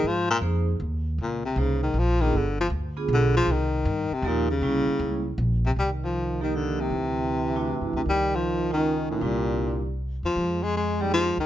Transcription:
X:1
M:3/4
L:1/8
Q:"Swing" 1/4=157
K:Cphr
V:1 name="Vibraphone"
z2 [B,EAc] z3 | z2 [B,EAc] z2 [=B,=DFA] | z3 [=B,=DFA]3 | z4 [F,B,EG] z |
[G,B,D=E]3 z3 | [K:Cm] z3 [F,B,EG]3 | z3 [=A,D=E^F]3 | z3 [A,_DEF]3 |
[G,CD=E]3 z3 | z3 [F,B,EG] z2 |]
V:2 name="Trombone" clef=bass
z6 | z6 | z6 | z6 |
z6 | [K:Cm] E,6 | =E,6 | E,6 |
G,4 z2 | A,6 |]
V:3 name="Baritone saxophone" clef=bass
F, B,, z4 | B,, C, D, E, F, E, | =D, F, z2 D, F, | E,3 C, B,, D,- |
D,4 z C, | [K:Cm] G, F,2 E, D, C,- | C,4- C, C, | G, F,2 E,2 B,,- |
B,,4 z F,- | F, A, A, G, F, E, |]
V:4 name="Upright bass" clef=bass
A,,2 F,,2 E,,2 | D,,2 C,,2 B,,,2 | G,,,2 =D,,2 =B,,,2 | C,,2 G,, z E,,2 |
C,, z D,,2 B,,,2 | [K:Cm] C,,6 | D,,4- (3D,, ^F,, D,, | _D,,6 |
C,,4- C,, =E,, | F,,4- F,, D,, |]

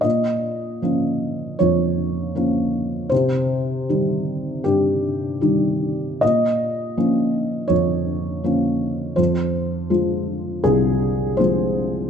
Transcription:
X:1
M:4/4
L:1/8
Q:1/4=80
K:Bbdor
V:1 name="Felt piano"
e4 d4 | c4 G4 | e4 d4 | c4 A2 c2 |]
V:2 name="Felt piano" clef=bass
B,,2 [F,B,D]2 F,,2 [F,B,D]2 | C,2 [E,G,E]2 G,,2 [E,G,E]2 | B,,2 [F,B,D]2 F,,2 [F,B,D]2 | F,,2 [F,A,F]2 C,,2 [F,A,F]2 |]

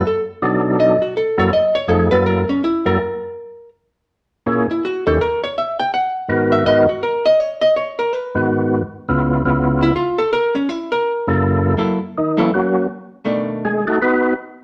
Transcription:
X:1
M:4/4
L:1/8
Q:"Swing" 1/4=164
K:F#mix
V:1 name="Hollow-body jazz guitar"
=A z3 d F A c | d c =A B ^A C E A- | A4 z4 | z E F =A ^A c e =g |
f3 e d F A d | c d c A B4- | B2 z3 E ^E =A | A C E A2 z3 |
[F,A,E=A] z2 [F,^A,E=A] z4 | [B,,D,=A,=D]3 z4 z |]
V:2 name="Tonewheel organ"
z2 [B,,F,=D^D=A]3 z2 [F,,F,^A,E=A] | z2 [^E,,^E,=A,DG] [F,,F,^A,=E=A]2 z2 [F,,F,^A,E=A] | z8 | [A,,A,CEG] z2 [D,,D,CE=G] z4 |
z2 [G,,D,B,FA]2 [G,,D,B,FA] z3 | z4 z [G,,D,B,F]3 | z [C,,C,B,E^E]2 [C,,C,B,=E^E]3 z2 | z4 z [F,,C,A,E=A]3 |
z2 [D,D] [E,A,CE] [F,A,CF]2 z2 | z2 [G,G] [=A,DF=A] [B,DFB]2 z2 |]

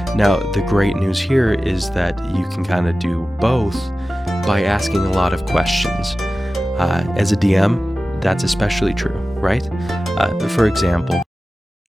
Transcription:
X:1
M:4/4
L:1/16
Q:1/4=171
K:F
V:1 name="Cuban tres"
d2 B8 z6 | z16 | z16 | A2 c4 d2 e2 e4 g2 |
f2 d4 d4 c4 z2 | z16 | z16 | A2 c4 d2 e2 e4 g2 |]
V:2 name="Grand piano"
[F,Ff]2 [Ddd']4 [F,Ff]4 [Ddd']4 [Eee']2 | [E,Ee]4 [G,Gg]4 [Eee']2 [Ccc']4 [F,Ff]2- | [F,Ff]2 [Ccc']4 [F,Ff]4 [Ccc']4 [Fff']2 | [F,Ff]2 [A,Ac]4 [E,Ee]4 [G,GB]4 [F,Ff]2- |
[F,Ff]2 [F,Ff]4 [G,GB]4 [G,GB]4 [F,Ff]2 | [F,Ff]2 [A,Ac]4 [E,Ee]4 [G,GB]4 [F,Ff]2- | [F,Ff]2 [F,Ff]4 [G,GB]4 [G,GB]4 [F,Ff]2 | [F,Ff]2 [A,Ac]4 [E,Ee]4 [G,GB]4 [F,Ff]2 |]
V:3 name="Analog synth bass" clef=bass
B,,,3 G,,,6- G,,, F,,6 | C,,3 A,,,6- A,,, G,,6 | F,,3 D,,6- D,, C,,6 | F,,3 F,,2 D,,3 C,,3 C,,2 A,,,3 |
G,,,3 G,,,2 B,,,3 C,,3 C,,2 C,3 | F,,3 F,,2 F,3 C,,3 C,,2 C,3 | G,,,3 G,,,2 B,,,3 C,,3 C,, D,,2 E,,2 | F,,3 F,,2 F,3 C,,3 C,,2 C,3 |]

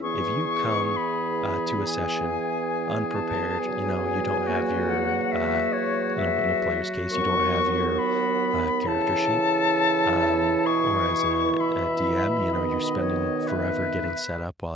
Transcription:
X:1
M:4/4
L:1/8
Q:1/4=67
K:E
V:1 name="Flute"
c'2 b2 g3 a | g3 f e c e z | c'2 b2 a4 | c'2 b3 c e z |]
V:2 name="Oboe"
G8- | G2 F6- | F3 z A4 | G2 e2 d2 B2 |]
V:3 name="Clarinet"
B,8- | B,2 ^A,4- A, z | B,4 E4- | E4 B,3 z |]
V:4 name="French horn" clef=bass
E,8 | F,8- | F,3 z E,4- | E,4 D,3 z |]
V:5 name="Bassoon" clef=bass
E,,8 | E,,6- E,, z | D,,4 C,4 | B,,6- B,, z |]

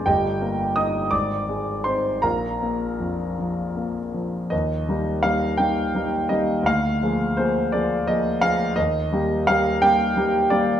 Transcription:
X:1
M:6/8
L:1/8
Q:3/8=56
K:Eb
V:1 name="Grand piano"
[Geg]2 [ee'] [dd']2 [cc'] | [Bfb]3 z3 | e2 f g2 e | f2 c d e f |
e2 f g2 d |]
V:2 name="Grand piano"
G,,, B, E A,,, A, [CE] | B,,, B, F,, F, B, F, | E,, [G,B,E] [G,B,E] [G,B,E] [G,B,E] [G,B,E] | D,, [F,B,A] [F,B,A] [F,B,A] [F,B,A] [F,B,A] |
E,, [G,B,G] [G,B,G] [G,B,G] [G,B,G] [G,B,G] |]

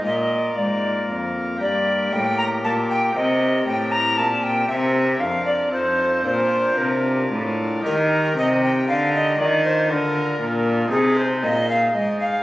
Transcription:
X:1
M:3/4
L:1/16
Q:1/4=116
K:Bbmix
V:1 name="Recorder"
e4 d4 z4 | [K:Bb] d4 g2 b2 a2 g2 | e4 g2 b2 a2 g2 | =e4 f2 d2 c4 |
c4 B4 z4 | [K:Eb] B4 e2 g2 f2 e2 | d2 c2 B6- B z | A2 c2 e2 f2 e2 f2 |]
V:2 name="Pipe organ"
[B,FB]12 | [K:Bb] [B,GB]12 | [CGB]12 | [CGB]4 [DFB]4 [EFA]4 |
[DFB]12 | [K:Eb] [EGB]12 | [DF]12 | [EA]12 |]
V:3 name="Pipe organ" clef=bass
B,,4 A,,4 F,,4 | [K:Bb] G,,4 A,,4 B,,4 | C,4 A,,4 B,,4 | C,4 F,,4 F,,4 |
B,,4 C,4 A,,4 | [K:Eb] E,4 C,4 D,4 | E,4 D,4 B,,4 | C,4 B,,4 A,,4 |]
V:4 name="Cello" clef=bass
B,,4 A,,4 F,,4 | [K:Bb] G,,4 A,,4 B,,4 | C,4 A,,4 B,,4 | C,4 F,,4 F,,4 |
B,,4 C,4 A,,4 | [K:Eb] E,4 C,4 D,4 | E,4 D,4 B,,4 | C,4 B,,4 A,,4 |]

